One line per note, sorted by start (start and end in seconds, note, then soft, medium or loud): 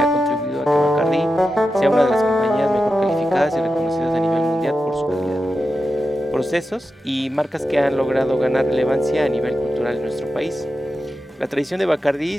0.00 0.35 D4 loud
0.66 1.02 D3 medium
1.01 1.36 E3 medium
1.38 1.46 F#3 medium
1.57 1.64 A3 medium
1.75 1.91 G3 medium
1.92 2.12 B3 medium
2.11 2.52 A3 medium
2.51 2.90 G#3 medium
2.91 3.10 G3 medium
3.09 3.31 E3 medium
3.31 3.41 F#3 medium
3.52 3.74 E3 medium
3.75 4.67 E3 medium
4.66 5.07 D3 medium
5.08 5.54 F#2 medium
5.55 6.51 D2 medium
7.59 11.21 D2 medium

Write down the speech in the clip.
ha contribuido a que Bacardi sea una de las compañías mejor calificadas y reconocidas a nivel mundial por su calidad. Procesos y marcas que han logrado ganar relevancia a nivel cultural en nuestro país. La tradición de Bacardi